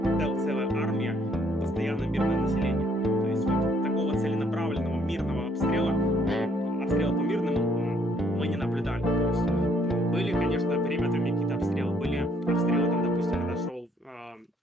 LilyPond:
<<
  \new Staff \with { instrumentName = "Synth keys" } { \time 4/4 \key a \phrygian \tempo 4 = 70 <g c' e' a'>2~ <g c' e' a'>8 <g c' e' a'>4. | <g c' e' a'>2~ <g c' e' a'>8 <g c' e' a'>4. | <f bes d' a'>2~ <f bes d' a'>8 <f bes d' a'>4. | <f bes d' a'>2~ <f bes d' a'>8 <f bes d' bes'>16 <f bes d' a'>4~ <f bes d' a'>16 | }
  \new Staff \with { instrumentName = "Fingered electric bass" } { \clef bass \time 4/4 \key a \phrygian a,,16 r8 a,8. e,8 a,16 a,,8. d,16 r16 a,8 | a,,16 r8 a,8. e,8 d,16 r16 a,,8. a,16 r8 | bes,,16 r8 bes,8. g,8 bes,16 bes,,8. d,16 r16 bes,8 | bes,,16 r8 bes,8. g,8 d,16 r4 r16 f,16 r16 | }
>>